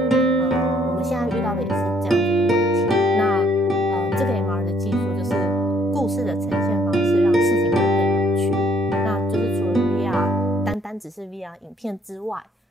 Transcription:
Already playing: E2 A#4
0.11 C4
0.51 E2
1.31 G3
1.70 G2
2.11 F4
2.49 A#4
2.88 G2 G4
3.70 G4
4.12 G2
4.92 B3
5.31 G2
6.51 G2
6.93 F4
7.34 A#4
7.72 G2 G4
8.53 G4
8.92 G2
9.34 F4
9.75 B3
10.13 G2

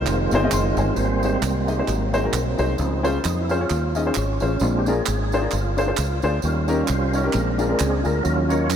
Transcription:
Already playing: D#3 G#3 C4 F4
0.06 F1, clap, tambourine
0.31 G1 C4 D#4 F4 G#4 C5, tambourine
0.43 C4 D#4 F4 G#4 D#5
0.51 F#1 D#5 C6, clap, tambourine
0.77 G1 C5 G#5, tambourine
0.95 G#1 G#2 G3 A#3 C4 C5, tambourine
1.23 D#4 G4 G#4 C5, tambourine
1.41 C2 C4, clap, tambourine
1.67 D#4 G4 G#4 D#5, tambourine
1.78 D#4 G4 G#4 C5
1.87 G#1 G#2 F#3 A#3 C4, clap, tambourine
2.13 D#4 F#4 G#4 C5, tambourine
2.24 D#4 F#4 G#4 A#4
2.33 B1, clap, tambourine
2.58 C2 D#4 F#4 G#4 C5, tambourine
2.77 C#2 C#3 F3 C4 D#4, tambourine
3.03 C#4 F4 G#4 C5, tambourine
3.25 F2 D#4, clap, tambourine
3.41 E4
3.49 C#4 F4 G#4 C5, tambourine
3.59 C#4 F4 G#4 C#5
3.70 D#2, clap, tambourine
3.95 C#4 D#4 F4 G#4 D#5, tambourine
4.06 C#4 F4 G#4 C5
4.15 G#1 C#4, clap, tambourine
4.40 A1 C#4 F4 G#4 C5, tambourine
4.60 A#1 A#2 G#3 C4 D4 F4, tambourine
4.79 G4
4.86 D4 F4 G#4 A#4, tambourine
5.06 G#1, clap, tambourine
5.32 D4 F4 G#4 C5, tambourine
5.41 D4 F4 G#4 A#4
5.51 G1 F4, clap, tambourine
5.77 D4 F4 G#4 C5, tambourine
5.86 D4 F4 G#4 C5
5.97 C#2, clap, tambourine
6.22 D2 D4 F4 G#4 C5, tambourine
6.42 D#2 D#3 G3 C#4 F4, tambourine
6.68 C#4 D#4 G4 A#4, tambourine
6.88 C2 C5, clap, tambourine
7.13 C#4 D#4 G4 A#4 C#5, tambourine
7.24 C#4 D#4 G4 A#4
7.33 A#1 A#2 G#3 C4 D4, clap, tambourine
7.58 D4 F4 G#4 A#4, tambourine
7.68 D4 F4 G#4 A#4
7.79 C#2 G#4, clap, tambourine
8.03 D2 D4 F4 G#4 A#4, tambourine
8.23 D#2 D#3 F#3 C#4 F4 A#4, tambourine
8.49 C#4 D#4 F#4 A#4 C#5, tambourine
8.70 F#2 A#4, clap, tambourine

